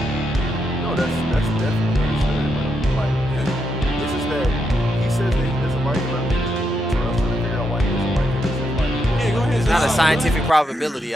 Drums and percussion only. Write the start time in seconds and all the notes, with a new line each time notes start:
0.35 kick, crash
0.97 snare, crash
1.33 kick
1.48 snare
1.59 crash
1.96 kick
2.21 kick, crash
2.84 kick, crash
3.46 snare, crash
3.82 kick
3.98 snare
4.09 crash
4.45 kick
4.70 kick, crash
5.32 kick, crash
5.94 snare, crash
6.30 kick
6.45 snare
6.56 crash
6.92 kick
7.18 kick, crash
7.80 kick, crash
8.16 kick
8.42 snare, crash
8.79 kick
9.04 kick, crash
9.66 kick, crash
10.28 kick, crash